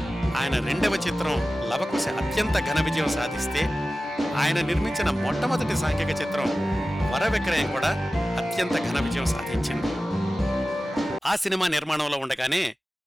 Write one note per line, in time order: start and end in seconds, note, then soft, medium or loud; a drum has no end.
0.00 0.37 A#2 medium
0.00 1.35 C4 medium
0.00 1.34 F4 medium
0.00 1.34 A#4 medium
0.08 0.31 A#1 medium
0.08 muted distorted electric guitar stroke soft
0.23 kick loud
0.23 open hi-hat medium
0.36 0.50 F3 medium
0.36 0.50 A#3 medium
0.51 0.73 D2 medium
0.51 muted distorted electric guitar stroke medium
0.51 kick medium
0.51 open hi-hat soft
0.64 0.79 F3 medium
0.64 0.80 A#3 medium
0.78 0.90 A#1 medium
0.78 1.07 A#2 medium
0.78 1.07 F3 medium
0.78 1.09 A#3 medium
0.78 snare loud
0.78 open hi-hat medium
1.07 1.29 A#1 medium
1.07 1.34 A#2 medium
1.07 1.23 F3 medium
1.07 1.21 A#3 medium
1.07 open hi-hat soft
1.22 1.36 F3 medium
1.22 1.34 A#3 medium
1.35 1.58 C2 medium
1.35 1.91 C3 medium
1.35 1.80 G3 medium
1.35 8.09 D4 medium
1.35 3.59 E4 medium
1.35 3.59 C5 medium
1.35 1.91 D5 medium
1.35 kick medium
1.35 open hi-hat medium
1.39 1.77 C4 medium
1.64 open hi-hat soft
1.78 1.93 G3 medium
1.78 1.95 C4 medium
1.89 2.19 C3 medium
1.89 2.45 A#5 loud
1.89 snare loud
1.89 open hi-hat medium
1.94 2.20 G3 medium
1.94 2.21 C4 medium
2.07 2.29 C3 medium
2.20 2.63 C3 medium
2.20 2.34 G3 medium
2.20 2.33 C4 medium
2.20 kick medium
2.20 open hi-hat soft
2.34 2.57 C2 medium
2.34 muted distorted electric guitar stroke soft
2.46 3.02 A5 loud
2.46 kick loud
2.46 open hi-hat medium
2.62 2.76 G3 medium
2.62 2.77 C4 medium
2.76 2.99 E2 medium
2.76 muted distorted electric guitar stroke soft
2.76 kick medium
2.76 open hi-hat soft
2.91 3.06 G3 soft
2.91 3.07 C4 medium
3.01 3.60 G5 medium
3.05 3.17 C2 medium
3.05 3.32 C3 medium
3.05 3.34 G3 medium
3.05 3.35 C4 medium
3.05 snare loud
3.05 open hi-hat medium
3.33 3.56 C2 medium
3.33 3.60 C3 medium
3.33 3.50 G3 medium
3.33 3.47 C4 medium
3.33 open hi-hat soft
3.48 3.62 G3 soft
3.48 3.60 C4 medium
3.58 3.84 D2 medium
3.58 4.16 D3 medium
3.58 4.45 A5 loud
3.58 kick medium
3.58 open hi-hat medium
3.63 4.05 A3 medium
3.63 4.04 D4 medium
3.63 5.86 F4 medium
3.63 5.86 A4 medium
3.90 open hi-hat soft
4.04 4.18 A3 soft
4.04 4.19 D4 medium
4.18 4.45 D3 medium
4.18 4.46 A3 medium
4.18 4.49 D4 medium
4.18 snare loud
4.18 open hi-hat medium
4.33 4.55 D3 medium
4.46 4.89 D3 medium
4.46 4.60 A3 medium
4.46 4.59 D4 medium
4.46 open hi-hat soft
4.60 4.82 D2 medium
4.60 muted distorted electric guitar stroke soft
4.74 kick loud
4.74 open hi-hat medium
4.88 5.02 A3 soft
4.88 5.03 D4 medium
5.02 5.24 G2 medium
5.02 muted distorted electric guitar stroke soft
5.02 kick medium
5.02 open hi-hat soft
5.15 5.30 A3 soft
5.15 5.31 D4 medium
5.30 5.41 D2 medium
5.30 5.57 D3 medium
5.30 5.58 A3 medium
5.30 5.59 D4 medium
5.30 snare medium
5.45 high tom medium
5.58 5.80 D2 medium
5.58 5.84 D3 medium
5.58 5.74 A3 medium
5.58 5.71 D4 medium
5.58 mid tom medium
5.72 5.86 A3 medium
5.72 5.85 D4 medium
5.72 floor tom medium
5.84 6.09 G1 medium
5.84 6.41 G2 medium
5.84 6.29 D3 medium
5.84 6.26 G3 medium
5.84 8.11 G4 medium
5.84 6.46 D5 medium
5.84 kick medium
5.84 open hi-hat medium
5.88 8.11 A#4 medium
6.16 open hi-hat soft
6.28 6.42 D3 soft
6.28 6.43 G3 medium
6.42 6.70 G2 medium
6.42 6.71 D3 medium
6.42 6.72 G3 medium
6.42 7.03 A#5 loud
6.42 snare loud
6.42 open hi-hat medium
6.56 6.79 G2 medium
6.71 7.14 G2 medium
6.71 6.85 D3 medium
6.71 6.84 G3 medium
6.71 kick medium
6.71 open hi-hat soft
6.85 7.08 G1 medium
6.85 muted distorted electric guitar stroke soft
7.00 7.56 A5 loud
7.00 kick loud
7.00 open hi-hat medium
7.14 7.27 D3 medium
7.14 7.28 G3 medium
7.28 7.50 C2 medium
7.28 muted distorted electric guitar stroke soft
7.28 kick medium
7.28 open hi-hat soft
7.41 7.55 D3 soft
7.41 7.57 G3 medium
7.55 7.67 G1 medium
7.55 7.82 G2 medium
7.55 7.83 D3 medium
7.55 7.84 G3 medium
7.55 8.09 G5 medium
7.55 snare loud
7.55 open hi-hat medium
7.83 8.06 G1 medium
7.83 8.10 G2 medium
7.83 7.99 D3 medium
7.83 7.96 G3 medium
7.83 open hi-hat soft
7.98 8.11 D3 medium
7.98 8.11 G3 medium
8.11 8.35 A#1 medium
8.11 8.67 A#2 medium
8.11 8.55 F3 medium
8.11 8.53 A#3 medium
8.11 10.37 C4 medium
8.11 10.37 F4 medium
8.11 10.37 A#4 medium
8.11 8.94 F5 medium
8.11 kick medium
8.11 open hi-hat medium
8.41 open hi-hat soft
8.54 8.68 F3 soft
8.54 8.70 A#3 medium
8.68 8.95 A#2 medium
8.68 8.96 F3 medium
8.68 8.98 A#3 medium
8.68 snare loud
8.68 open hi-hat medium
8.84 9.06 A#2 medium
8.96 9.39 A#2 medium
8.96 9.12 F3 medium
8.96 9.11 A#3 medium
8.96 kick medium
8.96 open hi-hat soft
9.11 9.33 A#1 medium
9.11 muted distorted electric guitar stroke soft
9.25 kick loud
9.25 open hi-hat medium
9.40 9.53 F3 medium
9.40 9.53 A#3 medium
9.54 9.76 D2 medium
9.54 muted distorted electric guitar stroke soft
9.54 kick medium
9.54 open hi-hat soft
9.67 9.81 F3 soft
9.67 9.83 A#3 medium
9.81 9.93 A#1 medium
9.81 10.09 A#2 medium
9.81 10.10 F3 medium
9.81 10.12 A#3 medium
9.81 snare loud
9.81 open hi-hat medium
10.10 10.33 G2 medium
10.10 10.37 A#2 medium
10.10 10.26 F3 medium
10.10 10.23 A#3 medium
10.10 open hi-hat soft
10.24 10.38 F3 medium
10.24 10.37 A#3 medium
10.38 10.61 C2 medium
10.38 10.94 C3 medium
10.38 11.19 E3 medium
10.38 10.82 G3 medium
10.38 10.80 C4 loud
10.38 11.19 D4 medium
10.38 11.19 C5 medium
10.38 10.95 D5 loud
10.38 kick medium
10.38 open hi-hat medium
10.68 open hi-hat soft
10.81 10.95 G3 medium
10.81 10.97 C4 medium
10.94 11.19 C3 medium
10.94 11.19 G3 medium
10.94 11.19 A#5 loud
10.94 snare loud
10.94 open hi-hat medium
10.98 11.19 C4 medium
11.09 11.19 C3 medium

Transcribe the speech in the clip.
ఆయన రెండవ చిత్రం లవకుశ అత్యంత ఘన విజయం సాధిస్తే ఆయన నిర్మించిన మొట్టమొదటి సాంఘిక చిత్రం వర విక్రయం కూడా అత్యంత ఘన విజయం సాధించింది. ఆ సినిమా నిర్మాణంలో ఉండగానే